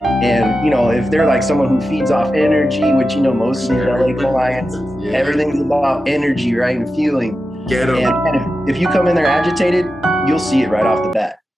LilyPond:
\new Staff \with { instrumentName = "Grand piano" } { \time 9/8 \key b \minor \tempo 4. = 49 << { g''8 fis''4 e''4 c''8 d''8 e''4 | b'2. r4. | r8 <e'' b'' e'''>4 <fis'' cis''' fis'''>8 <gis'' d''' gis'''>4 <fis'' cis''' fis'''>4 <cis'' gis'' cis'''>8 | } \\ { c,8 c'8 g,8 c'8 d'8 c'8 g,8 c'8 g8 | b,,8 d'8 fis,8 d'8 e'8 d'8 fis,8 d'8 a8 | b,,8 d'8 fis,8 d'8 e'8 d'8 fis,8 d'8 fis8 | } >> }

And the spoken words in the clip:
And you know, if they're like someone who feeds off energy, which you know most of these LA clients, Yeah. everything's about energy, right, and feeling. Get them. And, and if, if you come in there agitated, you'll see it right off the bat.